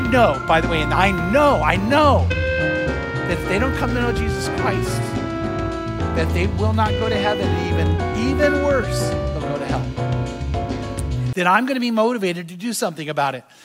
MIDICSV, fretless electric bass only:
0, 0, Header, 1, 3, 480
1, 0, Start_track
1, 0, Tempo, 567108
1, 35, Time_signature, 4, 2, 24, 8
1, 9588, End_track
2, 0, Start_track
2, 0, Title_t, "Fretless electric bass"
2, 0, Program_c, 0, 35
2, 42, Note_on_c, 0, 34, 84
2, 254, Note_off_c, 0, 34, 0
2, 400, Note_on_c, 0, 34, 76
2, 617, Note_off_c, 0, 34, 0
2, 647, Note_on_c, 0, 34, 70
2, 861, Note_off_c, 0, 34, 0
2, 881, Note_on_c, 0, 38, 65
2, 1098, Note_off_c, 0, 38, 0
2, 1232, Note_on_c, 0, 34, 74
2, 1449, Note_off_c, 0, 34, 0
2, 1469, Note_on_c, 0, 44, 72
2, 1688, Note_off_c, 0, 44, 0
2, 1711, Note_on_c, 0, 41, 68
2, 1930, Note_off_c, 0, 41, 0
2, 1955, Note_on_c, 0, 39, 94
2, 2171, Note_off_c, 0, 39, 0
2, 2186, Note_on_c, 0, 51, 76
2, 2307, Note_off_c, 0, 51, 0
2, 2421, Note_on_c, 0, 37, 100
2, 2544, Note_off_c, 0, 37, 0
2, 2656, Note_on_c, 0, 48, 90
2, 2880, Note_off_c, 0, 48, 0
2, 3026, Note_on_c, 0, 39, 80
2, 3131, Note_off_c, 0, 39, 0
2, 3136, Note_on_c, 0, 34, 73
2, 3477, Note_off_c, 0, 34, 0
2, 3518, Note_on_c, 0, 39, 83
2, 3619, Note_off_c, 0, 39, 0
2, 3624, Note_on_c, 0, 48, 78
2, 3845, Note_off_c, 0, 48, 0
2, 3871, Note_on_c, 0, 34, 88
2, 4089, Note_off_c, 0, 34, 0
2, 4100, Note_on_c, 0, 46, 78
2, 4224, Note_off_c, 0, 46, 0
2, 4339, Note_on_c, 0, 32, 97
2, 4464, Note_off_c, 0, 32, 0
2, 4580, Note_on_c, 0, 32, 89
2, 4803, Note_off_c, 0, 32, 0
2, 4959, Note_on_c, 0, 33, 80
2, 5062, Note_off_c, 0, 33, 0
2, 5080, Note_on_c, 0, 40, 80
2, 5410, Note_off_c, 0, 40, 0
2, 5448, Note_on_c, 0, 33, 80
2, 5546, Note_off_c, 0, 33, 0
2, 5553, Note_on_c, 0, 42, 77
2, 5770, Note_off_c, 0, 42, 0
2, 5801, Note_on_c, 0, 32, 95
2, 6014, Note_off_c, 0, 32, 0
2, 6033, Note_on_c, 0, 44, 83
2, 6151, Note_off_c, 0, 44, 0
2, 6273, Note_on_c, 0, 30, 96
2, 6391, Note_off_c, 0, 30, 0
2, 6506, Note_on_c, 0, 41, 87
2, 6726, Note_off_c, 0, 41, 0
2, 6875, Note_on_c, 0, 32, 83
2, 6979, Note_off_c, 0, 32, 0
2, 6984, Note_on_c, 0, 39, 80
2, 7321, Note_off_c, 0, 39, 0
2, 7367, Note_on_c, 0, 32, 79
2, 7461, Note_off_c, 0, 32, 0
2, 7466, Note_on_c, 0, 35, 86
2, 7686, Note_off_c, 0, 35, 0
2, 7717, Note_on_c, 0, 37, 98
2, 7932, Note_off_c, 0, 37, 0
2, 7955, Note_on_c, 0, 49, 82
2, 8072, Note_off_c, 0, 49, 0
2, 8200, Note_on_c, 0, 35, 94
2, 8315, Note_off_c, 0, 35, 0
2, 8439, Note_on_c, 0, 47, 87
2, 8653, Note_off_c, 0, 47, 0
2, 8804, Note_on_c, 0, 37, 80
2, 8904, Note_off_c, 0, 37, 0
2, 8921, Note_on_c, 0, 32, 78
2, 9250, Note_off_c, 0, 32, 0
2, 9287, Note_on_c, 0, 37, 76
2, 9385, Note_off_c, 0, 37, 0
2, 9402, Note_on_c, 0, 47, 76
2, 9588, Note_off_c, 0, 47, 0
2, 9588, End_track
3, 0, Start_track
3, 0, Title_t, "Muted fretless electric bass strokes"
3, 2313, Note_on_c, 9, 29, 33
3, 2397, Note_off_c, 9, 29, 0
3, 2898, Note_on_c, 9, 29, 34
3, 2983, Note_off_c, 9, 29, 0
3, 4230, Note_on_c, 9, 29, 33
3, 4315, Note_off_c, 9, 29, 0
3, 4476, Note_on_c, 9, 29, 36
3, 4561, Note_off_c, 9, 29, 0
3, 6165, Note_on_c, 9, 29, 34
3, 6250, Note_off_c, 9, 29, 0
3, 6748, Note_on_c, 9, 29, 37
3, 6833, Note_off_c, 9, 29, 0
3, 8085, Note_on_c, 9, 29, 35
3, 8170, Note_off_c, 9, 29, 0
3, 8329, Note_on_c, 9, 29, 35
3, 8413, Note_off_c, 9, 29, 0
3, 8678, Note_on_c, 9, 29, 33
3, 8763, Note_off_c, 9, 29, 0
3, 9588, End_track
0, 0, End_of_file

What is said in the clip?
know, by the way, and I know, I know that if they don't come to know Jesus Christ, that they will not go to heaven and even, even worse, they'll go to hell then I'm going to be motivated to do something about it.